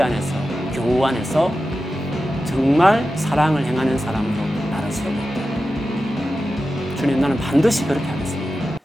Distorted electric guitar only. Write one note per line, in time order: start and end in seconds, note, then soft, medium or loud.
0.10 0.28 F#2 medium
0.10 0.29 C#3 medium
0.10 0.30 F#3 loud
0.28 0.49 F#2 medium
0.28 0.48 C#3 loud
0.28 0.51 F#3 medium
0.49 0.69 F#2 medium
0.49 0.70 C#3 loud
0.49 0.71 F#3 loud
0.70 0.88 F#2 medium
0.70 0.89 C#3 loud
0.70 0.90 F#3 loud
0.89 1.09 F#2 medium
0.89 1.10 C#3 loud
0.89 1.11 F#3 loud
1.10 1.30 F#2 medium
1.10 1.31 C#3 medium
1.10 1.32 F#3 loud
1.31 1.50 F#2 medium
1.31 1.51 C#3 loud
1.31 1.51 F#3 loud
1.51 1.71 F#2 medium
1.51 1.71 C#3 medium
1.51 1.72 F#3 medium
1.72 1.91 F#2 medium
1.72 1.92 C#3 medium
1.72 1.93 F#3 loud
1.92 2.11 F#2 medium
1.92 2.11 C#3 medium
1.92 2.12 F#3 medium
2.12 2.31 F#2 loud
2.12 2.31 C#3 loud
2.12 2.32 F#3 loud
2.32 2.50 F#2 medium
2.32 2.51 C#3 medium
2.32 2.51 F#3 medium
2.52 2.73 F#2 loud
2.52 2.73 C#3 loud
2.52 2.74 F#3 loud
2.74 2.94 F#2 medium
2.74 2.94 C#3 medium
2.74 2.94 F#3 loud
2.95 3.14 F#2 loud
2.95 3.14 C#3 loud
2.95 3.14 F#3 loud
3.16 3.34 G#2 loud
3.16 3.36 D#3 loud
3.16 3.36 G#3 loud
3.36 3.54 G#2 medium
3.36 3.54 D#3 loud
3.36 3.56 G#3 loud
3.55 3.75 G#2 loud
3.55 3.75 D#3 loud
3.55 3.76 G#3 medium
3.76 3.93 G#2 medium
3.76 3.93 D#3 loud
3.76 3.96 G#3 loud
3.94 4.14 G#2 medium
3.94 4.15 D#3 loud
3.94 4.16 G#3 medium
4.16 4.36 G#2 loud
4.16 4.37 D#3 loud
4.16 4.37 G#3 loud
4.37 4.56 G#2 medium
4.37 4.56 D#3 medium
4.37 4.57 G#3 medium
4.57 4.76 G#2 loud
4.57 4.76 D#3 loud
4.57 4.77 G#3 loud
4.77 4.96 G#2 medium
4.77 4.96 D#3 medium
4.77 4.96 G#3 loud
4.96 5.15 C#3 medium
4.96 5.16 G#3 loud
4.96 5.17 C#4 loud
5.16 5.36 C#3 medium
5.16 5.37 G#3 medium
5.16 5.39 C#4 medium
5.37 5.54 C#3 loud
5.37 5.55 G#3 loud
5.37 5.57 C#4 loud
5.55 5.76 C#3 medium
5.55 5.76 G#3 medium
5.55 5.78 C#4 medium
5.77 5.94 C#3 loud
5.77 5.94 G#3 loud
5.77 5.97 C#4 loud
5.95 6.15 C#3 medium
5.95 6.16 G#3 medium
5.95 6.18 C#4 medium
6.17 6.35 C#3 loud
6.17 6.36 G#3 medium
6.17 6.38 C#4 loud
6.36 6.56 C#3 medium
6.36 6.56 G#3 medium
6.36 8.78 C#4 medium
6.56 6.75 F#2 medium
6.56 6.75 C#3 medium
6.56 6.77 F#3 medium
6.76 6.94 F#2 medium
6.76 6.95 C#3 medium
6.76 6.96 F#3 loud
6.95 7.15 F#2 loud
6.95 7.16 C#3 loud
6.95 7.17 F#3 loud
7.17 7.36 F#2 medium
7.17 7.37 C#3 medium
7.17 7.37 F#3 medium
7.37 7.55 F#2 loud
7.37 7.57 C#3 loud
7.37 7.57 F#3 loud
7.56 7.75 F#2 medium
7.56 7.76 C#3 medium
7.56 7.76 F#3 medium
7.76 7.95 F#2 loud
7.76 7.95 C#3 loud
7.76 7.96 F#3 loud
7.96 8.17 F#2 medium
7.96 8.18 C#3 medium
7.96 8.18 F#3 medium
8.18 8.37 F#2 loud
8.18 8.38 C#3 loud
8.18 8.39 F#3 loud
8.38 8.56 F#2 medium
8.38 8.57 C#3 medium
8.38 8.58 F#3 loud
8.57 8.77 F#2 loud
8.57 8.78 C#3 loud
8.57 8.78 F#3 loud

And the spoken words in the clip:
안에서 교우 안에서 정말 사랑을 행하는 사람으로 나를 세우겠다. 주님 나는 반드시 그렇게 하겠습니다.